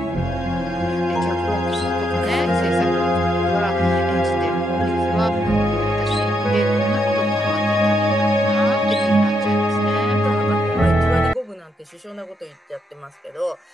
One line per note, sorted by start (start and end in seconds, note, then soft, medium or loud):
0.00 0.11 C#2 soft
0.00 0.10 E4 soft
0.00 0.15 E4 soft
0.00 0.11 C#5 soft
0.00 0.11 E5 soft
0.00 0.11 G#5 soft
0.14 0.78 F1 soft
0.14 5.42 F2 soft
0.14 0.35 F2 soft
0.14 5.43 F4 soft
0.14 5.46 C5 soft
0.14 5.43 C5 soft
0.14 5.43 F5 soft
0.14 5.47 F5 soft
0.14 5.43 G#5 soft
0.14 4.43 G6 soft
0.14 5.09 G#6 soft
0.48 0.68 F2 soft
0.80 1.02 F2 soft
0.80 1.44 F4 soft
1.15 1.35 F2 soft
1.15 3.11 A#4 soft
1.15 3.11 A#5 soft
1.48 1.68 F2 soft
1.48 2.49 G#4 soft
1.81 2.01 F2 soft
2.14 2.34 F2 soft
2.47 2.67 F2 soft
2.47 2.80 A#4 soft
2.80 3.01 F2 soft
2.80 3.46 G#4 soft
3.14 3.34 F2 soft
3.47 3.68 F2 soft
3.47 5.10 G4 medium
3.81 4.01 F2 soft
4.14 4.34 F2 soft
4.47 4.67 F2 soft
4.80 5.00 F2 soft
4.80 6.75 G#4 soft
4.80 6.76 G#6 soft
5.13 5.33 F2 soft
5.45 6.08 G#1 soft
5.45 5.67 G#2 soft
5.45 10.74 G#2 soft
5.45 6.41 G#4 medium
5.45 10.78 C#5 medium
5.45 10.78 C#5 soft
5.45 10.77 D#5 soft
5.45 10.74 D#5 soft
5.45 10.73 G#5 soft
5.45 10.74 G#5 soft
5.45 10.39 C#6 soft
5.45 9.07 G#6 soft
5.80 6.00 G#2 soft
6.12 6.33 G#2 soft
6.12 10.39 D#6 soft
6.45 6.66 G#2 medium
6.45 6.80 B4 medium
6.79 6.99 G#2 soft
6.79 7.47 C#5 medium
7.12 7.32 G#2 soft
7.45 7.66 G#2 soft
7.45 9.41 C#5 soft
7.45 8.13 D#5 medium
7.45 9.41 C#6 soft
7.79 7.98 G#2 soft
8.11 8.32 G#2 medium
8.11 9.47 C#5 medium
8.45 8.65 G#2 soft
8.77 8.98 G#2 soft
8.77 10.73 G#5 soft
9.11 9.31 G#2 medium
9.44 9.64 G#2 soft
9.44 10.80 G#4 medium
9.77 9.97 G#2 soft
10.11 10.31 G#2 medium
10.45 10.64 G#2 soft
10.77 11.33 E1 soft
10.77 10.97 E2 medium
10.77 11.33 E2 soft
10.77 11.33 A4 medium
10.77 11.33 E5 medium
10.77 11.33 G5 soft
11.11 11.31 E2 soft